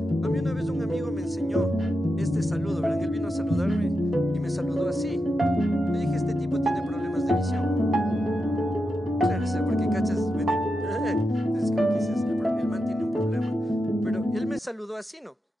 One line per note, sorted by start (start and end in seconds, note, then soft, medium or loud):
0.00 1.53 F#2 soft
0.00 1.59 A3 soft
0.00 0.20 C#4 soft
0.10 0.36 E3 soft
0.25 0.43 D3 soft
0.25 0.90 A4 medium
0.43 0.69 E3 soft
0.59 0.85 E4 soft
0.75 1.01 C#4 soft
0.90 1.17 E4 soft
0.90 1.56 B4 medium
1.07 1.23 D4 soft
1.23 1.50 E4 soft
1.40 1.66 C#4 soft
1.54 3.46 F#2 soft
1.54 2.85 C#5 medium
1.72 1.98 A3 soft
1.88 2.15 C#4 soft
2.04 2.30 E3 soft
2.20 2.37 D3 soft
2.35 2.62 E3 soft
2.51 2.78 E4 soft
2.69 2.95 C#4 soft
2.83 3.11 E4 soft
2.83 3.49 E5 medium
3.01 3.18 D4 soft
3.18 3.44 E4 soft
3.35 3.50 C#4 soft
3.50 5.37 F2 soft
3.66 3.92 G#3 soft
3.82 4.07 C#4 soft
3.98 4.23 F3 soft
4.13 4.30 D3 soft
4.13 4.77 B4 medium
4.30 4.56 F3 soft
4.46 4.71 F4 soft
4.62 4.87 C#4 soft
4.76 5.03 F4 medium
4.76 5.40 C#5 medium
4.94 5.10 D4 soft
5.10 5.35 F4 soft
5.26 5.50 C#4 soft
5.39 7.28 F2 medium
5.39 6.67 F5 medium
5.57 5.82 G#3 soft
5.72 5.98 C#4 soft
5.87 6.13 F3 medium
6.03 6.20 D3 soft
6.20 6.46 F3 soft
6.36 6.61 F4 soft
6.51 6.77 C#4 medium
6.66 6.93 F4 medium
6.66 7.31 G#5 medium
6.84 7.00 D4 soft
7.00 7.25 F4 medium
7.16 7.32 C#4 soft
7.29 9.18 F#2 medium
7.29 7.94 F#5 medium
7.47 7.73 B3 medium
7.63 7.89 D4 medium
7.79 8.05 A3 medium
7.93 8.11 G#3 soft
7.93 9.21 G#5 loud
8.11 8.36 A3 soft
8.26 8.52 A4 medium
8.43 8.68 D4 medium
8.58 8.84 A4 medium
8.75 8.91 G#4 soft
8.90 9.16 A4 medium
9.06 9.32 D4 medium
9.21 11.11 F#2 medium
9.21 10.49 F#5 medium
9.38 9.63 B3 medium
9.54 9.79 D4 medium
9.70 9.95 A3 medium
9.86 10.02 G#3 soft
10.02 10.27 A3 soft
10.17 10.43 A4 medium
10.34 10.60 D4 medium
10.48 10.75 A4 medium
10.48 11.13 A5 medium
10.65 10.82 G#4 soft
10.81 11.08 A4 medium
10.98 11.14 D4 medium
11.13 13.12 A2 medium
11.29 11.56 B3 medium
11.46 11.72 E4 soft
11.62 11.89 A3 soft
11.78 11.96 G#3 soft
11.78 12.46 D5 medium
11.95 12.22 A3 soft
12.12 12.40 B3 soft
12.29 12.57 E4 soft
12.45 12.74 B3 soft
12.45 13.16 E5 medium
12.63 12.81 A3 soft
12.81 13.10 B3 soft
12.99 13.28 E4 soft
13.15 14.59 A2 medium
13.15 14.59 A4 medium
13.34 13.63 B3 soft
13.52 13.81 E4 soft
13.70 13.98 A3 soft
13.88 14.05 G#3 soft
14.06 14.33 A3 soft
14.23 14.51 B3 soft
14.41 14.59 E4 soft